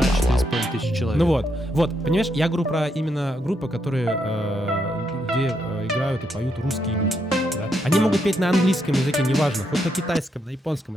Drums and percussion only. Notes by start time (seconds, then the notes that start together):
0.02 snare
0.22 closed hi-hat
0.63 closed hi-hat
1.03 closed hi-hat
1.44 closed hi-hat
1.84 closed hi-hat
2.25 closed hi-hat
2.65 closed hi-hat
3.06 closed hi-hat
3.46 closed hi-hat
3.87 closed hi-hat
4.27 closed hi-hat
4.68 closed hi-hat
5.09 closed hi-hat
5.49 closed hi-hat
5.90 closed hi-hat
6.30 closed hi-hat
6.71 closed hi-hat
7.11 closed hi-hat
7.32 snare
7.52 closed hi-hat
7.72 snare
7.92 open hi-hat
8.13 snare
8.33 closed hi-hat
8.53 snare
8.73 closed hi-hat
8.94 snare
9.14 closed hi-hat
9.25 closed hi-hat
9.34 snare
9.54 open hi-hat
9.75 snare
9.95 closed hi-hat